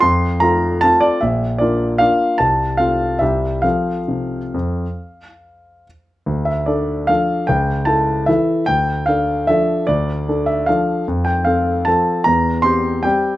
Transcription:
\new Staff \with { instrumentName = "Grand piano" } { \time 3/4 \key f \major \tempo 4 = 149 << { c'''4 bes''4 a''8 d''8 | e''4 d''4 f''4 | a''4 f''4 e''4 | f''2.~ |
f''2 r4 | \key d \minor r8 e''8 d''4 f''4 | g''4 a''4 e''4 | g''4 f''4 e''4 |
d''4. e''8 f''4 | r8 g''8 f''4 a''4 | bes''4 c'''4 g''4 | } \\ { f,4 <a c' f'>4 <a c' f'>4 | bes,,4 <bes d' f'>4 <bes d' f'>4 | c,4 <a c' f'>4 <c, g c' g'>4 | <f c' a'>4 c4 f,4 |
r2. | d,4 <d' a'>4 <f d' a'>4 | cis,4 <e' a'>4 <e e' a'>4 | d,4 <d' a'>4 <f d' a'>4 |
d,4 <d' a'>4 <f d' a'>4 | f,4 <c' a'>4 <f c' a'>4 | e,4 <c' g'>4 <g c' g'>4 | } >> }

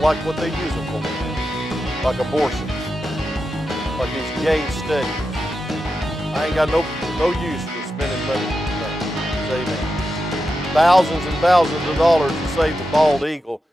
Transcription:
<<
  \new Staff \with { instrumentName = "Overdriven electric guitar" } { \time 4/4 \key gis \minor \tempo 4 = 181 <dis' dis''>4. <cis' cis''>4. <b b'>4 | <b b'>4. <cis' cis''>8 <dis' dis''>4. <fis' fis''>8 | <dis' dis''>4. <cis' cis''>4. <b b'>4 | <dis' dis''>4. <cis' cis''>8 <b b'>4. r8 |
<ais ais'>8 <b b'>4. <dis' dis''>4 <dis' dis''>4 | <cis' cis''>4 <b b'>2 r4 | <dis' dis''>4 <fis' fis''>8 <gis' gis''>8 <gis' gis''>4 r8 <dis' dis''>8~ | <dis' dis''>2.~ <dis' dis''>8 r8 |
<cis' cis''>4 <e' e''>8 <fis' fis''>8 <fis' fis''>4 r8 <cis' cis''>8~ | <cis' cis''>2.~ <cis' cis''>8 r8 | }
  \new Staff \with { instrumentName = "Distorted electric guitar" } { \clef bass \time 4/4 \key gis \minor <gis, dis gis>8 <gis, dis>8 <gis, dis>8 <gis, dis gis>8 <gis, dis>8 <gis, dis>8 <gis, dis gis>8 <gis, dis>8 | <b, fis b>8 <b, fis b>8 <b, fis>8 <b, fis b>8 <b, fis>8 <b, fis>8 <b, fis b>8 <b, fis>8 | <gis, dis gis>8 <gis, dis>8 <gis, dis>8 <gis, dis gis>8 <gis, dis>8 <gis, dis>8 <gis, dis gis>8 <gis, dis>8 | <b, fis b>8 <b, fis b>8 <b, fis>8 <b, fis b>8 <b, fis>8 <b, fis>8 <b, fis b>8 <b, fis>8 |
<gis, dis gis>8 <gis, dis>8 <gis, dis>8 <gis, dis gis>8 <gis, dis>8 <gis, dis>8 <gis, dis gis>8 <gis, dis>8 | <b, fis b>8 <b, fis b>8 <b, fis>8 <b, fis b>8 <b, fis>8 <b, fis>8 <b, fis b>8 <b, fis>8 | <gis, dis gis>2 <gis, dis gis>2 | <gis, dis gis>2 <gis, dis gis>4. <fis, cis fis>8~ |
<fis, cis fis>4. <fis, cis fis>2 <fis, cis fis>8~ | <fis, cis fis>4. <fis, cis fis>2 r8 | }
  \new Staff \with { instrumentName = "Distorted electric guitar" } { \clef bass \time 4/4 \key gis \minor <gis, dis gis>8 <gis, dis>8 <gis, dis>8 <gis, dis gis>8 <gis, dis>8 <gis, dis>8 <gis, dis gis>8 <gis, dis>8 | <b, fis b>8 <b, fis b>8 <b, fis>8 <b, fis b>8 <b, fis>8 <b, fis>8 <b, fis b>8 <b, fis>8 | <gis, dis gis>8 <gis, dis>8 <gis, dis>8 <gis, dis gis>8 <gis, dis>8 <gis, dis>8 <gis, dis gis>8 <gis, dis>8 | <b, fis b>8 <b, fis b>8 <b, fis>8 <b, fis b>8 <b, fis>8 <b, fis>8 <b, fis b>8 <b, fis>8 |
<gis, dis gis>8 <gis, dis>8 <gis, dis>8 <gis, dis gis>8 <gis, dis>8 <gis, dis>8 <gis, dis gis>8 <gis, dis>8 | <b, fis b>8 <b, fis b>8 <b, fis>8 <b, fis b>8 <b, fis>8 <b, fis>8 <b, fis b>8 <b, fis>8 | <gis, dis gis>2.~ <gis, dis gis>8 <gis, dis gis>8 | <gis, dis gis>2.~ <gis, dis gis>8 <fis, cis fis>8~ |
<fis, cis fis>2. <fis, cis fis>8 <fis, cis fis>8~ | <fis, cis fis>2. <fis, cis fis>8 r8 | }
  \new Staff \with { instrumentName = "Picked electric bass" } { \clef bass \time 4/4 \key gis \minor gis,,8 gis,,8 dis,8 gis,,8 fis,,8 gis,,8 dis,8 dis,8 | b,,8 b,,8 b,,4 fis,,8 fis,,8 gis,,8 g,,8 | gis,,8 gis,,8 dis,8 gis,,8 fis,,8 gis,,8 dis,8 dis,8 | b,,8 b,,8 b,,4 fis,,8 fis,,8 gis,,8 b,,8 |
gis,,8 gis,,8 dis,8 gis,,8 fis,,8 gis,,8 dis,8 dis,8 | b,,8 b,,8 b,,4 fis,,8 fis,,8 r4 | gis,,4 gis,8 gis,,8 gis,,8 gis,,8 gis,,8 gis,,8 | gis,,8 gis,,8 gis,,8 gis,,8 gis,,8 gis,,8 eis,,8 fis,,8 |
fis,,4 fis,8 fis,,8 fis,,8 fis,,8 fis,,8 fis,,8 | fis,,8 fis,,8 fis,,8 fis,,8 fis,,8 fis,,8 fis,,4 | }
  \new DrumStaff \with { instrumentName = "Drums" } \drummode { \time 4/4 <hho bd>8 hho8 <hho sn>8 <hho bd>8 <hho bd>8 hho8 <hho sn>8 <hho bd>8 | <hho bd>8 hho8 <hho sn>8 <hho bd>8 <hho bd>8 hho8 <hho sn>8 <hho bd>8 | <hho bd>8 hho8 <hho sn>8 <hho bd>8 <hho bd>8 hho8 <hho sn>8 <hho bd>8 | <hho bd>8 hho8 <hho sn>8 <hho bd>8 <hho bd>8 hho8 <hho sn>8 <hho bd>8 |
<hho bd>8 hho8 <hho sn>8 <hho bd>8 <hho bd>8 hho8 <hho sn>8 <hho bd>8 | <hho bd>8 hho8 <hho sn>8 <hho bd>8 <hho bd>8 hho8 r4 | <cymc bd>8 cymc8 <cymc sn>8 <cymc bd>8 <cymc bd>8 cymc8 <cymc sn>8 cymc8 | <cymc bd>8 cymc8 <cymc sn>8 <cymc bd>8 <cymc bd>8 cymc8 <cymc sn>8 <cymc bd>8 |
cymc8 cymc8 <cymc sn>8 <cymc bd>8 <cymc bd>8 cymc8 <cymc sn>8 cymc8 | <cymc bd>8 cymc8 <cymc sn>8 <cymc bd>8 <cymc bd>8 cymc8 <cymc sn>8 cymc8 | }
>>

